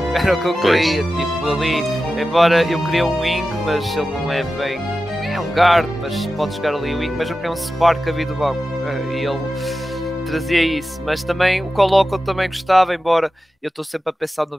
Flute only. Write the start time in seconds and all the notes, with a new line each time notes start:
Already playing: F5
0.55 A5
0.84 B5
1.13 C6
1.43 D6
1.57 C6
1.72 C6
2.04 G5
2.32 G#5
2.49 A#5
2.62 A#5
3.36 A#5
3.51 G#5
3.81 G5
4.12 F5
4.28 D#5
4.43 C5
4.76 F5
5.08 D#5
5.24 D5
5.40 C5
5.74 D#5
6.09 D5
6.25 C5
6.43 B4
7.51 C5